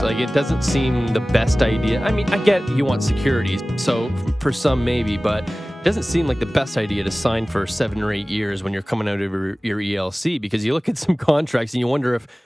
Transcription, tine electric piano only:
Already playing: D#3 G#3 B3 F#4
1.46 D#3 G#3 B3 F#4
2.87 D#3 G#3 B3 F#4
4.66 E3 B3 G#4 D#5
6.08 E3 B3 D#4 G#4
7.86 B3 C#4 G#4 A4
9.28 B3 C#4 G#4 A4

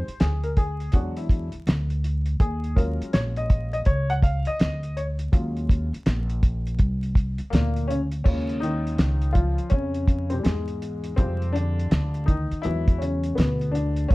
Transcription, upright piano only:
Already playing: C5
0.20 G#4
0.44 A#4
0.57 G#4
0.93 F#3 G#3 D4 F#4
1.17 E4
2.40 G#4
2.75 F#3 G#3 C#4 F4 A#4
3.13 C#5
3.37 D#5
3.73 D#5
3.86 C#5
4.10 F#5
4.23 F5
4.47 D#5
4.97 C#5
5.32 F#3 G#3 C#4 F4
7.50 A#2 A#3
7.88 C#3 C#4
8.24 C#3 G#3 A#3 C#4 F4
8.60 D#3 D#4
9.33 F3 F4
9.70 C#3 C#4
10.30 C3 C4
10.39 G3
10.43 G#2 G#3
11.16 C3 G3 G#3 C4 F4
11.53 D3 D4
12.26 D#3 D#4
12.62 E3 F#3 G#3 E4 F#4
12.98 C#3 C#4
13.35 B2 B3
13.71 D3 D4
14.08 F#3 G#3 C#4

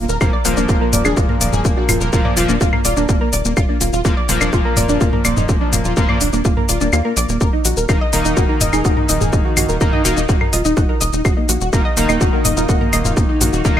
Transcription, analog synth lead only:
0.09 A#4
0.21 A#3
0.45 A#3
0.57 A#3
0.69 A#4
0.81 A#3
0.93 A#3
1.04 G#4
1.16 A#3
1.29 A#3
1.40 A#3
1.53 G#4
1.65 A#3
1.77 F#4
1.88 A#3
2.00 A#4
2.12 A#3
2.24 A#3
2.36 F4
2.49 A#3
2.60 A#3
2.73 A#3
2.85 F4
2.97 A#3
3.09 A#3
3.21 A#3
3.45 A#3
3.57 F4
3.69 A#3
3.81 A#3
3.93 F4
4.05 A#3
4.29 A#3
4.41 A#3
4.53 F4
4.65 A#3
4.77 A#3
4.89 D4
5.01 A#3
5.13 A#3
5.25 A#3
5.37 D#4
5.49 A#3
5.61 D4
5.73 A#3
5.85 F4
5.97 A#3
6.09 A#3
6.21 D4
6.33 A#3
6.45 A#3
6.57 A#3
6.69 F4
6.81 A#3
6.93 A#3
7.05 A#3
7.29 A#3
7.41 A#4
7.53 D#4
7.65 D#4
7.77 A#4
7.89 D#4
8.13 D#4
8.25 D#4
8.37 A#4
8.49 D#4
8.61 D#4
8.73 G#4
8.85 D#4
8.97 D#4
9.09 D#4
9.21 G#4
9.33 D#4
9.45 F#4
9.57 D#4
9.69 A#4
9.81 D#4
9.93 D#4
10.05 F#4
10.17 D#4
10.29 D#4
10.41 D#4
10.53 F4
10.65 D#4
10.77 D#4
10.89 D#4
11.13 D#4
11.25 F#4
11.37 A#3
11.49 A#3
11.61 F#4
11.73 A#3
11.97 A#3
12.09 A#3
12.21 F#4
12.33 A#3
12.45 A#3
12.57 F4
12.69 A#3
12.81 A#3
12.93 A#3
13.05 F4
13.17 A#3
13.29 D#4
13.41 A#3
13.53 F#4
13.65 A#3

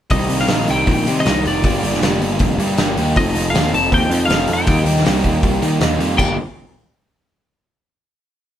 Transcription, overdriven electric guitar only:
0.10 C3 D#3 G3 D#4 G4
0.30 G3 D#4 G4
0.49 C3 D#3 G3 D#4 G4
1.06 G3 D#4 G4
1.26 D#3 G3 D#4 G4
1.44 G3 D#4 G4
1.64 G2 D3 G3 A#3 D4 G4
1.83 G3 A#3 D4 G4
2.02 G2 D3 G3 A#3 D4 G4
2.59 G3 A#3 D4 G4
2.77 G3 A#3 D4 G4
2.98 G3 A#3 D4 G4
3.17 F3 C4 D#4 A4
3.36 C4 D#4 A4
3.54 F3 C4 D#4 A4
4.12 C4 D#4 A4
4.31 F3 C4 D#4 A4
4.49 C4 D#4 A4
4.66 D#3 G3 A#3 D#4 G4
4.87 A#3 D#4 G4
5.05 D#3 G3 A#3 D#4 G4
5.62 A#3 D#4 G4
5.81 G3 A#3 D#4 G4
6.01 A#3 D#4 G4
6.20 G2 D3 G3 A#3 D4 G4

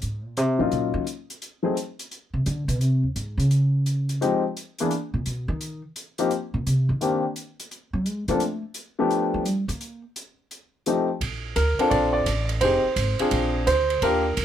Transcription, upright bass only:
0.03 G#2
0.25 A#2
0.37 C3
0.60 A2
0.72 A#2
0.94 D#3
2.34 C3
2.46 D3
2.68 B2
2.81 C3
3.03 D#2
3.16 G#2
3.38 C#3
5.14 A#2
5.26 B2
5.48 D#3
6.54 A#2
6.67 C3
6.89 D#3
7.93 F#3
8.06 G#3
8.28 A3
9.34 F3
9.46 G3
9.68 A#3
11.21 A#1
11.56 D2
11.79 muted upright bass stroke
11.91 A#1
12.26 A1
12.61 F1
12.84 muted upright bass stroke
12.96 G#1
13.20 muted upright bass stroke
13.31 A#1
13.67 D2
14.02 D#2
14.37 F2

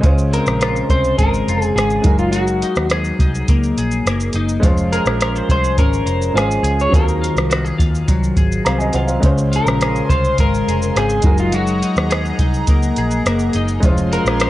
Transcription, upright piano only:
0.01 G#3 C#4 F4
0.05 C5
2.02 G#3 D#4 F#4
2.06 A#4
4.60 G#3 C#4 F4
4.64 C5
6.33 G#3 C#4 F4 C5
6.89 F#3 C4 F4
6.94 A#4
8.65 F5 A#5
8.78 D#5 G#5
8.93 C5 F#5
9.07 C5 F5
9.20 G#3 C#4 F4
9.24 C5
11.21 G#3 D#4 F#4
11.26 A#4
13.80 G#3 C#4 E4
13.85 C5
13.90 F4

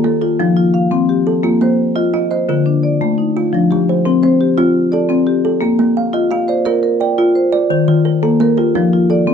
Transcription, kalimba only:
Already playing: G4 A4
0.04 A#3
0.22 A4
0.40 A#3 D#4
0.92 F3
1.27 A4
1.44 F4
1.61 A#3
1.96 D#5
2.14 F4
2.31 D#5
2.49 F4 A#4
3.02 D3
3.37 F4
3.54 D4
3.72 F3
3.89 C5
4.06 A#4
4.23 C4
4.58 C4 F4
4.93 A4
5.10 C4
5.45 A4
5.62 G4
5.79 A#3
5.97 F5
6.14 D#5
6.31 F4
6.49 D5
6.66 F4 A#4
7.01 D5
7.18 F4
7.52 D5
7.71 C5
7.88 D#3
8.05 A#4
8.23 A4
8.40 A#3
8.57 G4
8.75 A#3 D#4
9.10 A4
9.27 F3

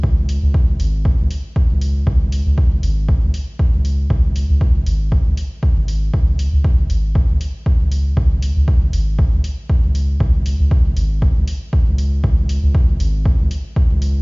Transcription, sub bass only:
0.03 C#2
0.43 C#2
0.80 G#1
1.19 C#2
1.70 C#2
2.07 C#2
2.46 C#2
2.83 G#1
3.23 C#2
3.73 C#2
4.10 C#2
4.50 C#2
4.87 G#1
5.26 C#2
5.77 G#1
6.14 C#2
6.53 C#2
6.90 G#1
7.29 C#2
7.80 C#2
8.17 C#2
8.56 C#2
8.93 G#1
9.33 C#2
9.84 C#2
10.20 C#2
10.60 C#2
10.97 G#1
11.36 C#2
11.87 C#2
12.24 C#2
12.63 C#2
13.00 G#1
13.40 C#2
13.90 C#2

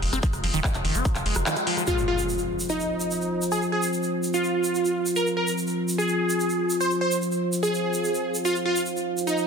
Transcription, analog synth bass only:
0.02 F1
0.13 F1
0.33 F1
0.44 F1
0.54 D#1
0.74 F1
0.85 F1
0.95 F1
1.15 F1
1.26 F1
1.36 F1

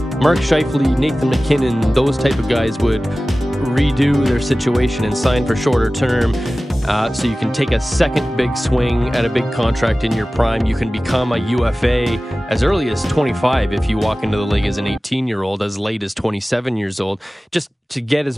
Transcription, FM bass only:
0.11 C2
0.24 C2
0.36 C2
0.60 B1
0.85 C2
1.09 C2
1.33 C2
1.58 C2
1.82 C2
2.07 C2
2.19 C2
2.31 C2
2.55 F1
2.80 G1
3.04 G1
3.28 G1
3.53 G1
3.78 G1
4.02 G1
4.14 G1
4.26 G1
4.51 F1
4.75 G1
4.99 G1
5.24 G1
5.48 G1
5.73 G1
5.97 G1
6.09 G1
6.22 G1
6.46 B1
6.70 C2
6.82 C2
7.07 C2
7.19 C2
7.43 C3
7.68 C2
7.92 C2
8.16 B1
8.41 C2
8.65 C2
8.77 C2
9.02 C2
9.14 C2
9.38 C3
9.63 C2
9.87 C2
10.11 B1
10.36 C2
10.60 F1
10.72 F1
10.97 F1
11.09 F1
11.33 F2
11.58 F1
11.82 F1
12.07 F1
12.31 G1
12.55 F1
12.68 F1
12.92 F1
13.04 F1
13.29 F2
13.53 F1
13.77 F1
14.02 F1
14.26 G1
14.51 C2
14.63 C2
14.87 C2

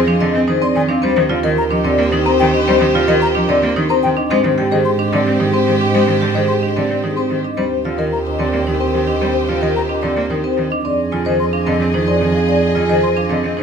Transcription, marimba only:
0.08 D4
0.21 C4
0.48 D#4
0.62 C4
0.89 D4
1.02 C4
1.30 F4
1.43 A#4
1.70 D4
1.84 C4
2.13 D#4
2.26 C4
2.54 D4
2.68 C4
2.95 F4
3.08 A#4
3.35 D4
3.49 C4
3.76 D#4
3.90 C4
4.17 D4
4.31 C4
4.58 G4
4.72 C5
4.99 D4
5.13 C4
5.40 D#4
5.54 C4
5.81 D4
5.94 C4
6.22 G4
6.35 C5
6.63 D4
6.76 C4
7.04 D#4
7.17 C4
7.45 D4
7.58 C4
7.85 F4
7.99 A#4
8.27 D4
8.40 C4
8.67 D#4
8.80 C4
9.08 D4
9.22 C4
9.49 F4
9.63 A#4
9.89 D4
10.03 C4
10.31 D#4
10.44 C4
10.72 D4
10.85 C4
11.13 F4
11.26 C5
11.53 D4
11.67 C4
11.94 D#4
12.08 C4
12.48 C4
12.75 F4
12.90 C5
13.17 D4
13.29 C4
13.57 D#4

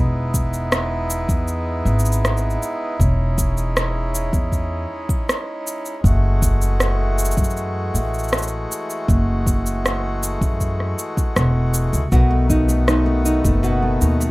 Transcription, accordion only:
Already playing: G#3 B3 D#4 E4
3.02 C#4
6.04 E3 A3 F#4
12.11 D#3 A3 B3

